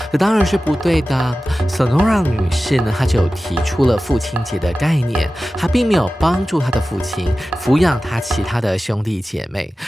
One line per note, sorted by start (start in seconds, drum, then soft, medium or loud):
0.01 bombo rim medium
0.01 cowbell soft
0.01 djembe bass soft
0.14 djembe slap soft
0.27 cowbell soft
0.27 djembe slap medium
0.40 bombo rim loud
0.40 bombo low medium
0.40 cowbell medium
0.40 djembe tone medium
0.40 djembe bass medium
0.47 djembe slap medium
0.54 bombo rim soft
0.54 djembe slap medium
0.54 djembe slap soft
0.67 cowbell medium
0.67 djembe slap medium
0.74 djembe slap medium
0.80 bombo rim medium
0.80 djembe slap soft
0.80 djembe tone medium
0.87 djembe slap medium
0.92 bombo rim soft
0.92 bombo low medium
0.92 djembe slap soft
0.92 djembe slap medium
0.92 djembe bass medium
1.06 bombo rim soft
1.06 cowbell soft
1.06 djembe slap medium
1.19 bombo rim medium
1.19 djembe tone medium
1.33 cowbell medium
1.33 djembe slap soft
1.46 bombo low medium
1.46 djembe slap medium
1.46 djembe bass medium
1.59 bombo rim medium
1.59 cowbell soft
1.59 djembe slap soft
1.59 djembe tone medium
1.59 djembe bass loud
1.73 djembe slap medium
1.86 cowbell soft
1.86 djembe slap medium
1.99 bombo rim medium
1.99 bombo low medium
1.99 cowbell medium
1.99 djembe slap medium
1.99 djembe tone medium
1.99 djembe bass medium
2.13 bombo rim soft
2.13 djembe slap soft
2.13 djembe tone medium
2.25 cowbell medium
2.25 djembe slap medium
2.25 djembe bass medium
2.39 bombo rim medium
2.39 djembe slap soft
2.39 djembe tone medium
2.39 djembe bass loud
2.52 bombo rim soft
2.52 bombo low loud
2.52 cowbell medium
2.52 djembe slap medium
2.52 djembe slap soft
2.65 bombo rim soft
2.65 cowbell soft
2.65 djembe slap medium
2.78 bombo rim loud
2.78 djembe slap medium
2.78 djembe tone medium
2.91 cowbell soft
2.91 djembe slap soft
2.91 djembe tone medium
3.05 bombo low loud
3.05 djembe slap medium
3.05 djembe bass medium
3.18 bombo rim medium
3.18 cowbell medium
3.18 djembe slap soft
3.18 djembe tone medium
3.18 djembe bass loud
3.32 djembe slap medium
3.44 cowbell soft
3.44 djembe slap medium
3.57 bombo rim loud
3.57 bombo low loud
3.57 cowbell medium
3.57 djembe slap medium
3.57 djembe tone medium
3.57 djembe bass medium
3.71 bombo rim soft
3.71 djembe slap soft
3.71 djembe tone medium
3.84 cowbell soft
3.84 djembe slap medium
3.84 djembe bass medium
3.97 bombo rim medium
3.97 djembe slap soft
3.97 djembe tone medium
4.11 bombo rim soft
4.11 bombo low loud
4.11 cowbell medium
4.11 djembe slap soft
4.11 djembe bass medium
4.23 bombo rim soft
4.23 cowbell medium
4.23 djembe slap medium
4.36 bombo rim medium
4.36 djembe tone medium
4.50 cowbell medium
4.50 djembe slap soft
4.63 bombo low loud
4.63 djembe slap medium
4.63 djembe bass medium
4.75 bombo rim medium
4.75 cowbell soft
4.75 djembe slap soft
4.75 djembe tone medium
5.02 cowbell soft
5.02 djembe slap medium
5.15 bombo rim medium
5.15 bombo low medium
5.15 cowbell medium
5.15 djembe slap soft
5.15 djembe tone medium
5.15 djembe bass medium
5.29 djembe slap soft
5.42 cowbell soft
5.42 djembe slap medium
5.55 bombo rim medium
5.55 djembe tone medium
5.68 bombo low loud
5.68 cowbell soft
5.81 cowbell soft
5.81 djembe slap medium
5.94 bombo rim medium
5.94 djembe slap soft
5.94 djembe tone medium
6.07 cowbell medium
6.20 bombo low medium
6.20 djembe slap medium
6.20 djembe bass medium
6.34 bombo rim medium
6.34 cowbell soft
6.34 djembe slap soft
6.34 djembe tone medium
6.47 bombo rim soft
6.60 cowbell medium
6.60 djembe slap medium
6.73 bombo rim medium
6.73 bombo low loud
6.73 cowbell medium
6.73 djembe tone medium
6.73 djembe bass medium
6.87 bombo rim soft
6.87 djembe slap soft
7.00 cowbell medium
7.00 djembe slap medium
7.00 djembe tone loud
7.13 bombo rim medium
7.13 djembe slap soft
7.13 djembe tone medium
7.26 bombo rim soft
7.26 bombo low loud
7.26 cowbell medium
7.26 djembe slap soft
7.26 djembe tone medium
7.26 djembe bass medium
7.39 bombo rim soft
7.39 djembe slap medium
7.52 bombo rim medium
7.52 djembe slap medium
7.52 djembe tone medium
7.66 cowbell medium
7.66 djembe slap medium
7.66 djembe slap soft
7.78 djembe slap medium
7.78 djembe tone loud
7.78 djembe bass medium
7.91 bombo rim medium
7.91 cowbell soft
7.91 djembe slap soft
7.91 djembe tone medium
8.05 djembe tone medium
8.17 cowbell medium
8.17 djembe slap medium
8.30 bombo rim loud
8.30 bombo low loud
8.30 cowbell medium
8.30 djembe slap medium
8.30 djembe tone medium
8.30 djembe bass medium
8.44 bombo rim soft
8.44 djembe slap medium
8.44 djembe slap soft